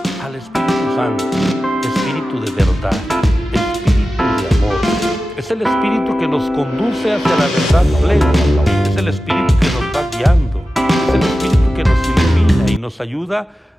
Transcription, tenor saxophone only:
X:1
M:4/4
L:1/16
Q:"Swing 16ths" 1/4=94
K:C
V:1 name="Tenor saxophone"
z4 G G A A z2 c4 z2 | z6 F z6 G F F | z16 | z6 F z6 G F F |
z4 G G A A z2 c4 z2 |]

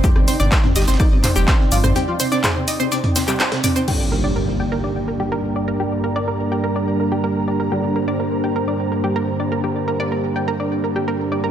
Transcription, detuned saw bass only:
X:1
M:4/4
L:1/16
Q:1/4=125
K:Gm
V:1 name="Detuned saw bass" clef=bass
z G,,, z G,,, z2 G,,, G,,, z G,,, z F,,, z2 G,,, G,,, | z16 | z16 | z16 |
z16 | z16 |]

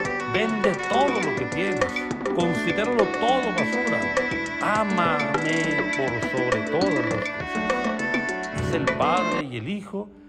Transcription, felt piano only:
X:1
M:4/4
L:1/16
Q:1/4=102
K:Em
V:1 name="Felt piano"
B, B, F, z3 G, B, G, B, B, F, z3 G, | B, A, B, B, E, z3 A, B, A, B, B, E, z2 | z A, B, A, B, B, E, z3 E, E, A, A D E | z3 A, B, A, B, B, F, z3 A, B, A, B, |]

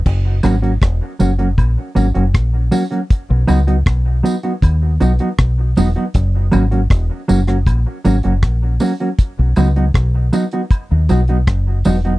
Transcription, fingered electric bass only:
X:1
M:4/4
L:1/16
Q:1/4=79
K:F#mix
V:1 name="Fingered electric bass" clef=bass
F,,,2 G,,,2 E,,, z F,,,2 A,,, z G,,, F,,, A,,,2 z2 | z B,,, C,,2 B,,,2 z2 D,,2 B,,, z B,,,2 E,,, z | F,,,2 G,,,2 E,,, z F,,,2 A,,, z G,,, F,,, A,,,2 z2 | z B,,, C,,2 B,,,2 z3 D,, B,,,2 F,,,2 E,,,2 |]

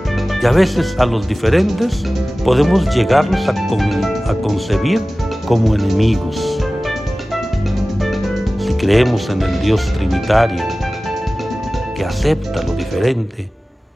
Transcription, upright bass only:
X:1
M:4/4
L:1/16
Q:"Swing 16ths" 1/4=128
K:C
V:1 name="Upright bass" clef=bass
G,,,3 G,,,6- G,,, D,,2 E,,2 D,,2 | C,,3 C,,6- C,, G,,6 | A,,,3 A,,,6- A,,, E,,6 | D,,3 D,,6- D,, A,,,6 |
G,,,3 G,,,4- G,,, G,,,2 D,,6 | C,,3 C,,4 A,,,8 z | A,,,3 A,,,4 G,,,8 z |]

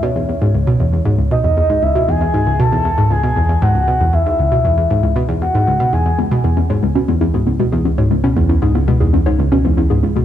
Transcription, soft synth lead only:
X:1
M:4/4
L:1/8
Q:1/4=117
K:C#m
V:1 name="Soft synth lead"
c4 z d2 e | g2 a2 g2 f2 | e4 z f2 g | z8 |
z8 |]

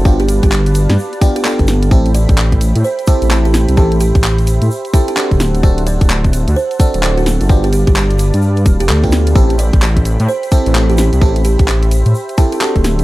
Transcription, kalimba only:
X:1
M:4/4
L:1/16
Q:"Swing 16ths" 1/4=129
K:Am
V:1 name="Kalimba"
z G G G3 z4 z G A4 | z2 d z4 z c z4 G G z | G2 G z6 z G G z4 | z2 d z4 z c z4 ^F F z |
z G G G3 z4 z G A4 | z2 d z4 z c z4 G G z | G2 G z6 z G G z4 |]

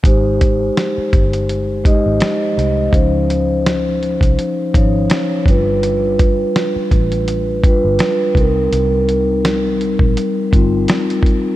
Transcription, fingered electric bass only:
X:1
M:4/4
L:1/16
Q:"Swing 16ths" 1/4=83
K:Ab
V:1 name="Fingered electric bass" clef=bass
A,,,4 z2 G,,,4- G,,, A,,, z2 C,,2 | D,,6- D,, C,, z2 A,,,2 z2 G,,,2- | G,,,4 z2 =A,,,4- A,,, G,,, z2 C,,2 | C,,6- C,, B,,, z2 G,,,2 z4 |]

